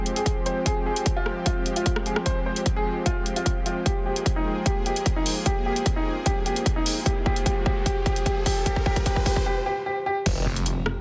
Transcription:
Already playing: F3 G#3 C4 F4 G4 C5 G5
0.06 closed hi-hat
0.16 G#4, closed hi-hat
0.26 kick, closed hi-hat
0.46 C5, closed hi-hat
0.66 G#4, kick, closed hi-hat
0.86 G#4
0.96 closed hi-hat
1.06 kick, closed hi-hat
1.17 F4
1.26 cross-stick
1.46 F4, kick, closed hi-hat
1.66 closed hi-hat
1.76 F4, closed hi-hat
1.86 kick, closed hi-hat
1.96 cross-stick
2.06 G#4, closed hi-hat
2.16 cross-stick
2.26 C5, kick, closed hi-hat
2.46 C5
2.56 closed hi-hat
2.66 kick, closed hi-hat
2.76 G#4
3.06 F4, kick, closed hi-hat
3.26 closed hi-hat
3.36 F4, closed hi-hat
3.46 kick, closed hi-hat
3.66 F4, closed hi-hat
3.86 A#3 G4 G#4, kick, closed hi-hat, riser
4.06 G4
4.16 closed hi-hat
4.26 kick, closed hi-hat
4.36 D#4
4.66 G4, kick, closed hi-hat
4.86 G4, closed hi-hat
4.96 closed hi-hat
5.06 kick, closed hi-hat
5.16 D#4
5.26 open hi-hat
5.46 G4, kick, closed hi-hat
5.66 G4
5.76 closed hi-hat
5.86 kick, closed hi-hat
5.96 D#4
6.26 G4, kick, closed hi-hat
6.46 G4, closed hi-hat
6.56 closed hi-hat
6.66 kick, closed hi-hat
6.76 D#4
6.86 open hi-hat
7.06 G4, kick, closed hi-hat
7.26 G4, kick
7.36 closed hi-hat
7.46 G4, kick, closed hi-hat
7.66 G4, kick
7.86 G4, kick, closed hi-hat
8.06 G4, kick, closed hi-hat
8.16 closed hi-hat
8.26 G4, kick, closed hi-hat
8.46 G4, kick, open hi-hat
8.66 G4, kick, closed hi-hat
8.76 kick
8.86 G4, kick
8.96 kick, closed hi-hat
9.06 G4, kick, closed hi-hat
9.16 kick
9.26 G4, kick, open hi-hat
9.36 kick
9.46 G4
9.66 G4
9.86 G4
10.06 G4
10.26 F1 F3 G#3 C4 F4 G4, kick, closed hi-hat, crash, impact
10.46 F1
10.56 closed hi-hat
10.66 closed hi-hat
10.86 cross-stick

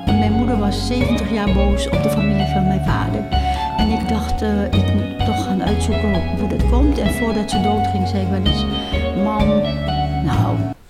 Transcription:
0.07 F#1 F#2 C#3 G#3 A#3 C#4 G#4 F#5
0.29 G#3 A#3 C#4 G#4
0.53 G#3 A#3 C#4 G#4
0.76 G#3 A#3 C#4 G#4
1.00 C#2 F#2 C#3 G#3 A#3 C#4 G#4 D#5
1.24 G#3 A#3 C#4 G#4
1.47 B1 G#3 A#3 C#4 G#4 C#5
1.70 G#3 A#3 C#4 G#4
1.93 D2 D3 F#3 A3 C#4 F#4 D5
2.16 A3 C#4 F#4 E5
2.40 F#3 A3 C#4 F#4 F#5
2.63 A3 C#4 F#4
2.86 A1 D3 F#3 A3 C#4 F#4
3.10 A3 C#4 F#4
3.32 C#2 F#3 A3 C#4 F#4 F#5
3.56 A3 C#4 F#4 A5
3.79 D#2 D#3 F#3 B3 C#4 F#4 F#5
4.04 B3 C#4 F#4
4.27 F#3 B3 C#4 F#4
4.52 B3 C#4 F#4
4.73 F#2 D#3 F#3 B3 C#4 F#4 D#5
4.98 B3 C#4 F#4
5.19 F#2 F#3 B3 C#4 F#4 F#5
5.44 B3 C#4 F#4
5.66 E2 E3 B3 C#4 G#4 G#5
5.90 B3 C#4 G#4 E5
6.13 E3 B3 C#4 G#4 G#5
6.37 B3 C#4 G#4
6.59 B1 E3 B3 C#4 G#4
6.83 B3 C#4 G#4
7.06 C#2 E3 B3 C#4 G#4 E5
7.30 B3 C#4 G#4 G#5
7.52 F#2 C#3 G#3 A#3 C#4 F#4 F#5
7.76 G#3 A#3 C#4 F#4
7.99 G#3 A#3 C#4 F#4
8.22 G#3 A#3 C#4 F#4
8.46 C#2 F#2 C#3 G#3 A#3 C#4 F#4 D#5
8.70 G#3 A#3 C#4 F#4
8.92 D#2 G#3 A#3 C#4 F#4 C#5
9.17 G#3 A#3 C#4 F#4
9.39 D2 D3 F#3 A3 C#4 F#4 D5
9.63 A3 C#4 F#4 E5
9.86 F#3 A3 C#4 F#4 F#5
10.09 A3 C#4 F#4
10.33 A1 D3 F#3 A3 C#4 F#4
10.57 A3 C#4 F#4

